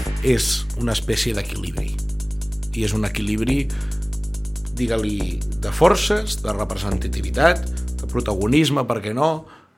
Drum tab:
HH |xxxxxxxxxxxxxxxx|xxxxxxxxxxxxxxxx|xxxxxxxxxxxxxxxx|xxxxxxxxxxxxxxxx|

HH |xxxxxxxxxxxxxxxx|